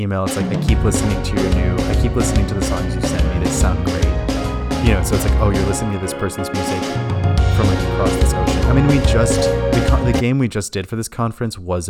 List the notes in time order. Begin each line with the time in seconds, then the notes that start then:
0.26 snare
0.40 high tom
0.54 mid tom
0.68 F#1 C#3 F#3 A#3 C#4 F#4 C#5, kick, closed hi-hat
0.94 snare, closed hi-hat
1.03 A#3 C#4 F#4 A#4
1.10 F1, closed hi-hat
1.36 F#1 A#3 C#4 F#4 G#4, snare, closed hi-hat
1.52 A#1 A#3 C#4 F#4 D#5, kick, closed hi-hat
1.78 G#1, snare, closed hi-hat
1.85 A#3 C#4 F#4 D#5
1.93 F#1, kick, closed hi-hat
2.20 A#1 A#3 C#4 F#4 D#5, snare, closed hi-hat
2.35 B1 B2 D3 F#3 B3 D4 F#4 D5, kick, closed hi-hat
2.62 snare, closed hi-hat
2.70 B3 D4 F#4 D5
2.77 A#1, closed hi-hat
3.03 D2 B3 D4 F#4 D5, snare, closed hi-hat
3.19 D#2 D#3 A#3 C#4 D#4 G4 C#5, kick, closed hi-hat
3.45 C#2, snare, closed hi-hat
3.52 A#3 D#4 G4 A#4
3.61 F2 D#5, kick, closed hi-hat
3.87 A#4 C#5, snare, closed hi-hat
4.02 G#1 G#2 G#3 B3 D#4 G#4 D#5, kick, closed hi-hat
4.29 snare, closed hi-hat
4.37 B3 D#4 G#4 F5
4.44 B1 B5 D#6, closed hi-hat
4.71 D#2 F5 G#5, snare, closed hi-hat
4.86 G#1 G#2 A#3 C4 F4 F#4 A#4 F5, kick, closed hi-hat
5.12 A#1, snare, closed hi-hat
5.19 C4 F#4 A#4 D#5
5.28 C2 G#5 C6, kick, closed hi-hat
5.54 C2 F5 G#5, snare, closed hi-hat
5.70 C#3 F3 G#3 C#4 F4 G#4 F5
6.04 C#4 F4 G#4 B4
6.38 C#4 F4 G#4 F5
6.54 C#4 F4 G#4 G#5, snare
6.68 snare
6.82 snare
6.89 C#4 F4 G#4 F5
6.95 mid tom
7.10 floor tom
7.23 C#4 F4 G#4 F5, floor tom
7.37 F#1 F#3 A#3 C#4 F4 F#4 A#4 F5, kick, crash
7.64 C#4 F4 A#4, snare, closed hi-hat
7.71 C#4 F#4 A#4 C#5
7.79 A#1, closed hi-hat
8.06 C#4 F#4 A#4 F5, snare, closed hi-hat
8.21 C#2 C#4 F4 G#4, kick, closed hi-hat
8.47 B1 C#4 F#4 A#4 G#5, snare, closed hi-hat
8.62 A#1 A#4, kick, closed hi-hat
8.76 C#4 F#4 A#4 C#5
8.89 F1 A#4 C#5, snare, closed hi-hat
9.04 G1 G2 D#3 C#4 G4 A#4 D#5, kick, closed hi-hat
9.30 snare, closed hi-hat
9.38 C#4 G4 A#4 F5
9.46 A#1, closed hi-hat
9.73 C#4 G4 A#4 F5 G5, snare, closed hi-hat
9.87 C#2 A#5, kick, closed hi-hat
10.14 D#2 C#4 G4 A#4 F5 G5, snare, closed hi-hat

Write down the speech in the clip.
email it's like i keep listening to your new i keep listening to the songs you sent me they sound great you know so it's like oh you're listening to this person's music from like across this ocean. I mean, we just the co- the game we just did for this conference was